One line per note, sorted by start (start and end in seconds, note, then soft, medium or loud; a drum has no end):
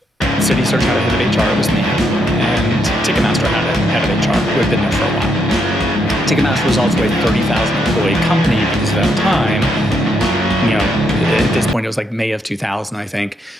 0.21 0.35 C#1 medium
0.21 0.35 C#2 medium
0.21 0.35 G#2 loud
0.21 kick loud
0.21 crash medium
0.36 0.50 C#1 medium
0.36 0.50 C#2 medium
0.36 0.50 G#2 medium
0.51 0.65 C#1 medium
0.51 0.64 C#2 medium
0.51 0.64 G#2 medium
0.51 kick loud
0.51 crash medium
0.65 0.79 C#1 medium
0.65 0.80 C#2 medium
0.65 0.80 G#2 medium
0.80 1.21 F#1 loud
0.80 1.24 F#2 medium
0.80 1.24 C#3 medium
0.80 1.24 F#3 medium
0.80 kick loud
0.80 snare loud
0.80 crash medium
1.10 kick medium
1.10 crash medium
1.24 1.39 C#1 medium
1.24 1.38 C#2 medium
1.24 1.39 G#2 medium
1.38 1.53 D1 medium
1.38 1.53 D2 medium
1.38 1.53 A2 loud
1.38 kick loud
1.38 crash medium
1.53 1.68 C#1 medium
1.53 1.68 C#2 medium
1.53 1.68 G#2 medium
1.69 1.83 C#1 medium
1.69 1.83 C#2 medium
1.69 1.83 G#2 medium
1.69 kick medium
1.69 crash medium
1.83 1.97 E1 loud
1.83 1.97 E2 medium
1.83 1.97 B2 loud
1.97 2.11 C#1 medium
1.97 2.11 C#2 medium
1.97 2.12 G#2 medium
1.97 kick loud
1.97 snare loud
1.97 crash medium
2.12 2.26 C#1 medium
2.12 2.25 C#2 medium
2.12 2.26 G#2 medium
2.27 2.41 C#1 medium
2.27 2.40 C#2 medium
2.27 2.41 G#2 medium
2.27 kick medium
2.27 crash medium
2.41 2.55 C#1 loud
2.41 2.55 C#2 loud
2.41 2.55 G#2 loud
2.56 2.70 C#1 medium
2.56 2.69 C#2 medium
2.56 2.70 G#2 medium
2.56 kick loud
2.56 crash medium
2.70 2.84 C#1 medium
2.70 2.85 C#2 medium
2.70 2.86 G#2 medium
2.86 3.14 D1 medium
2.86 3.14 D2 medium
2.86 3.15 A2 loud
2.86 3.15 D3 loud
2.86 kick loud
2.86 crash medium
3.15 3.29 C#1 medium
3.15 3.29 C#2 medium
3.15 3.29 G#2 medium
3.15 kick loud
3.15 snare loud
3.15 crash medium
3.30 3.44 C#1 medium
3.30 3.44 C#2 medium
3.30 3.44 G#2 medium
3.44 3.72 E1 medium
3.44 3.73 E2 medium
3.44 3.73 B2 loud
3.44 3.74 E3 loud
3.44 kick medium
3.44 crash medium
3.73 3.87 C#1 medium
3.73 3.87 C#2 medium
3.73 3.88 G#2 medium
3.73 kick loud
3.73 crash medium
3.88 4.02 C#1 loud
3.88 4.02 C#2 medium
3.88 4.03 G#2 loud
4.04 4.17 C#1 medium
4.04 4.17 C#2 medium
4.04 4.17 G#2 medium
4.04 kick medium
4.04 crash medium
4.18 4.32 C#1 medium
4.18 4.32 C#2 medium
4.18 4.32 G#2 medium
4.33 4.46 C#1 medium
4.33 4.46 C#2 medium
4.33 4.47 G#2 medium
4.33 kick loud
4.33 snare loud
4.33 crash medium
4.46 4.61 D1 medium
4.46 4.61 D2 loud
4.46 4.61 A2 loud
4.62 4.76 C#1 medium
4.62 4.76 C#2 medium
4.62 4.76 G#2 medium
4.62 kick medium
4.62 crash medium
4.77 4.91 C#1 medium
4.77 4.90 C#2 medium
4.77 4.90 G#2 medium
4.91 5.06 C#1 loud
4.91 5.05 C#2 medium
4.91 5.06 G#2 loud
4.91 kick loud
4.91 crash medium
5.06 5.20 C#1 medium
5.06 5.19 C#2 medium
5.06 5.20 G#2 medium
5.20 5.35 C#1 medium
5.20 5.33 C#2 medium
5.20 5.34 G#2 medium
5.20 kick loud
5.20 crash medium
5.35 5.50 C#1 medium
5.35 5.48 C#2 medium
5.35 5.49 G#2 medium
5.49 5.92 F#1 loud
5.49 5.93 F#2 medium
5.49 5.93 C#3 medium
5.49 5.94 F#3 medium
5.49 kick loud
5.49 snare loud
5.49 crash medium
5.81 kick medium
5.81 crash medium
5.94 6.09 C#1 medium
5.94 6.07 C#2 medium
5.94 6.08 G#2 medium
6.07 6.23 D1 loud
6.07 6.22 D2 loud
6.07 6.23 A2 loud
6.07 kick loud
6.07 crash medium
6.23 6.38 C#1 medium
6.23 6.37 C#2 medium
6.23 6.37 G#2 medium
6.38 6.53 C#1 medium
6.38 6.51 C#2 medium
6.38 6.52 G#2 medium
6.38 kick medium
6.38 crash medium
6.52 6.67 E1 medium
6.52 6.66 E2 medium
6.52 6.67 B2 medium
6.67 6.82 C#1 medium
6.67 6.80 C#2 medium
6.67 6.81 G#2 medium
6.67 kick loud
6.67 snare loud
6.67 crash medium
6.81 6.97 C#1 medium
6.81 6.95 C#2 medium
6.81 6.96 G#2 medium
6.96 7.11 C#1 medium
6.96 7.09 C#2 medium
6.96 7.10 G#2 medium
6.96 kick medium
6.96 crash medium
7.11 7.25 C#1 loud
7.11 7.24 C#2 medium
7.11 7.25 G#2 loud
7.26 7.40 C#1 medium
7.26 7.39 C#2 medium
7.26 7.39 G#2 medium
7.26 kick loud
7.26 crash medium
7.40 7.55 C#1 medium
7.40 7.54 C#2 medium
7.40 7.55 G#2 medium
7.54 7.84 D1 loud
7.54 7.84 D2 loud
7.54 7.84 A2 loud
7.54 7.84 D3 loud
7.54 kick medium
7.54 crash medium
7.85 8.00 C#1 medium
7.85 7.98 C#2 medium
7.85 7.98 G#2 medium
7.85 kick loud
7.85 snare loud
7.85 crash medium
7.99 8.14 C#1 medium
7.99 8.13 C#2 medium
7.99 8.13 G#2 medium
8.13 8.43 E1 loud
8.13 8.42 E2 loud
8.13 8.43 B2 loud
8.13 8.43 E3 loud
8.13 kick medium
8.13 crash medium
8.43 8.58 C#1 medium
8.43 8.56 C#2 medium
8.43 8.56 G#2 medium
8.43 kick loud
8.43 crash medium
8.57 8.73 C#1 loud
8.57 8.71 C#2 medium
8.57 8.72 G#2 medium
8.73 8.88 C#1 medium
8.73 8.86 C#2 medium
8.73 8.87 G#2 medium
8.73 kick medium
8.73 crash medium
8.87 9.02 C#1 medium
8.87 9.01 C#2 medium
8.87 9.01 G#2 medium
9.02 9.17 C#1 medium
9.02 9.16 C#2 medium
9.02 9.17 G#2 medium
9.02 kick loud
9.02 snare loud
9.02 crash medium
9.17 9.32 D1 medium
9.17 9.31 D2 medium
9.17 9.32 A2 medium
9.32 9.47 C#1 medium
9.32 9.46 C#2 medium
9.32 9.46 G#2 medium
9.32 kick medium
9.32 crash medium
9.47 9.61 C#1 medium
9.47 9.60 C#2 medium
9.47 9.61 G#2 medium
9.61 9.76 C#1 medium
9.61 9.75 C#2 medium
9.61 9.75 G#2 loud
9.61 kick loud
9.61 crash medium
9.76 9.91 C#1 medium
9.76 9.89 C#2 medium
9.76 9.90 G#2 medium
9.91 10.05 C#1 medium
9.91 10.04 C#2 medium
9.91 10.05 G#2 medium
9.91 kick loud
9.91 crash medium
10.06 10.20 C#1 medium
10.06 10.20 C#2 medium
10.06 10.21 G#2 medium
10.20 10.62 F#1 medium
10.20 10.64 F#2 medium
10.20 10.64 C#3 medium
10.20 10.64 F#3 medium
10.20 kick loud
10.20 snare loud
10.20 crash medium
10.50 kick medium
10.50 crash medium
10.64 10.78 C#1 medium
10.64 10.78 C#2 medium
10.64 10.79 G#2 medium
10.79 10.93 D1 medium
10.79 10.93 D2 medium
10.79 10.94 A2 medium
10.79 kick loud
10.79 crash medium
10.94 11.08 C#1 medium
10.94 11.08 C#2 medium
10.94 11.08 G#2 medium
11.09 11.22 C#1 medium
11.09 11.23 C#2 medium
11.09 11.24 G#2 medium
11.09 kick medium
11.09 crash medium
11.23 11.37 E1 loud
11.23 11.38 E2 medium
11.23 11.38 B2 medium
11.39 11.52 C#1 medium
11.39 11.52 C#2 medium
11.39 11.52 G#2 medium
11.39 kick loud
11.39 snare loud
11.39 crash medium
11.53 11.67 C#1 medium
11.53 11.67 C#2 medium
11.53 11.68 G#2 medium
11.68 11.73 C#1 medium
11.68 11.73 C#2 medium
11.68 11.73 G#2 medium
11.68 kick medium
11.68 crash medium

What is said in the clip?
City Search had a head of HR, it was me, and Ticketmaster had a head of HR who had been there for a while. Ticketmaster was also a 30,000 employee company because at that time, you know, at this point it was like May of 2000, I think.